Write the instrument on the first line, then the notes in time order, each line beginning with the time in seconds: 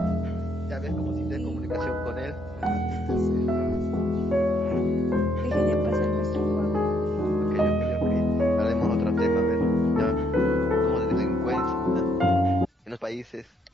grand piano
0.00 E1 E5
0.87 B1
1.70 B4 D#5
1.75 G#5 B5
1.80 F#6
2.63 E1 F#5
3.08 E3 G#3 B3 F#4
3.48 E5
3.93 E3 G#3 B3 F#4
4.31 C#5
4.71 E3 G#3 B3 F#4
5.12 E1 C5
5.51 D#3 G#3 D4 F#4 D5
5.92 C5
6.34 D#3 G#3 D4 F#4
6.74 G#4
7.18 D#3 G#3 D4 F#4
7.59 E1 D#5
8.01 E3 G#3 B3 E4
8.40 C#5
8.81 E3 G#3 B3 E4
9.17 A#4
9.60 E3 G#3 B3 E4
9.96 D2 A4
10.34 F#3 A3 C4 E4 B4
10.71 A4
11.11 F#3 A3 C4 E4
11.48 F#5 A5
11.54 C6 E6
11.85 F#3 A3 C4 E4
12.20 F#2 F5
12.61 F#3 A#3 C#4 G#4